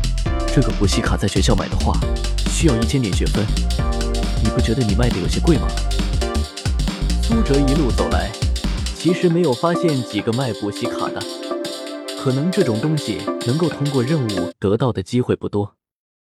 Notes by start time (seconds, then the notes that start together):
Already playing: E5
0.04 F1, closed hi-hat
0.18 closed hi-hat
0.26 D1 C4 E4 F4 D5, kick
0.40 closed hi-hat
0.48 cross-stick, closed hi-hat
0.62 closed hi-hat
0.70 snare
0.84 kick, closed hi-hat
0.92 C4 E4 F4 D5, closed hi-hat
1.06 A1, kick, cross-stick, closed hi-hat
1.28 closed hi-hat
1.36 kick, closed hi-hat
1.50 D1, closed hi-hat
1.58 snare
1.72 D1, kick, closed hi-hat
1.80 D2, closed hi-hat
1.94 A1, closed hi-hat
2.02 G1 A#3 D4 F4 G4 D5, kick, tambourine
2.16 G4, closed hi-hat, tambourine
2.24 cross-stick, closed hi-hat
2.38 closed hi-hat, tambourine
2.46 C5 F5, snare, tambourine
2.60 kick, closed hi-hat, tambourine
2.68 A#3 F4 G4 D5, closed hi-hat
2.82 D2, cross-stick, closed hi-hat, tambourine
2.90 tambourine
3.04 closed hi-hat, tambourine
3.13 kick, cross-stick, closed hi-hat
3.26 G1, closed hi-hat, tambourine
3.35 snare, tambourine
3.48 G1, tambourine
3.57 A#1, closed hi-hat
3.70 closed hi-hat, tambourine
3.79 G1 A#3 F4 G4 D5, kick
3.92 closed hi-hat, tambourine
4.01 cross-stick, closed hi-hat
4.14 closed hi-hat, tambourine
4.23 snare, tambourine
4.37 kick, closed hi-hat, tambourine
4.45 A#3 F4 G4 D5, closed hi-hat
4.59 D2, kick, cross-stick, closed hi-hat, tambourine
4.67 tambourine
4.80 closed hi-hat, tambourine
4.89 kick, closed hi-hat
5.03 G1, closed hi-hat, tambourine
5.10 snare, tambourine
5.24 G1, kick, tambourine
5.33 A#1, closed hi-hat
5.47 closed hi-hat, tambourine
5.55 G1 A#3 F4 G4 D5, kick, tambourine
5.69 closed hi-hat, tambourine
5.77 cross-stick, closed hi-hat
5.91 closed hi-hat, tambourine
5.99 snare, tambourine
6.13 kick, closed hi-hat, tambourine
6.21 A#3 F4 G4 D5, closed hi-hat
6.34 D2, cross-stick, closed hi-hat, tambourine
6.44 tambourine
6.57 closed hi-hat, tambourine
6.65 kick, cross-stick, closed hi-hat
6.79 G1, closed hi-hat, tambourine
6.88 snare, tambourine
7.01 G1, tambourine
7.09 A#1, closed hi-hat
7.23 closed hi-hat, tambourine
7.31 G1 A#3 F4 G4 D5, kick, tambourine
7.46 closed hi-hat, tambourine
7.54 cross-stick, closed hi-hat
7.68 closed hi-hat, tambourine
7.76 snare, tambourine
7.89 kick, closed hi-hat, tambourine
7.98 A#3 F4 G4 D5, closed hi-hat
8.11 D2, kick, cross-stick, snare, closed hi-hat, tambourine
8.20 tambourine
8.33 closed hi-hat, tambourine
8.42 kick, closed hi-hat
8.56 closed hi-hat, tambourine
8.64 G1, snare, tambourine
8.77 kick, closed hi-hat, tambourine
8.86 closed hi-hat
9.00 closed hi-hat, tambourine
9.07 C4 E4 F4 D5, tambourine
9.21 closed hi-hat, tambourine
9.30 cross-stick
9.44 closed hi-hat, tambourine
9.52 tambourine
9.66 closed hi-hat, tambourine
9.74 C4 E4 F4 D5
9.88 cross-stick, closed hi-hat, tambourine
9.96 tambourine
10.10 closed hi-hat, tambourine
10.19 cross-stick
10.33 closed hi-hat, tambourine
10.41 E5, tambourine
10.54 tambourine
10.76 closed hi-hat, tambourine
10.85 C4 E4 F4 D5, tambourine
10.99 closed hi-hat, tambourine
11.07 cross-stick
11.21 closed hi-hat, tambourine
11.29 tambourine
11.43 closed hi-hat, tambourine
11.51 C4 E4 F4 D5
11.64 cross-stick, closed hi-hat, tambourine
11.72 tambourine
11.86 closed hi-hat, tambourine
12.08 closed hi-hat, tambourine
12.17 tambourine
12.30 tambourine
12.53 closed hi-hat, tambourine
12.60 C4 E4 F4 C5 D5, tambourine
12.75 closed hi-hat, tambourine
12.83 cross-stick
12.97 closed hi-hat, tambourine
13.05 tambourine
13.19 closed hi-hat, tambourine
13.27 C4 E4 F4 D5
13.41 cross-stick, closed hi-hat, tambourine
13.49 tambourine
13.58 F4
13.63 closed hi-hat, tambourine
13.71 cross-stick
13.85 closed hi-hat, tambourine
13.94 tambourine
14.07 tambourine
14.29 closed hi-hat, tambourine
14.37 C4 E4 F4 C5 D5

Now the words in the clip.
：“这个补习卡在学校买的话，需要一千点学分，你不觉得你卖的有些贵吗？”苏哲一路走来，其实没有发现几个卖补习卡的，可能这种东西能够通过任务得到的机会不多。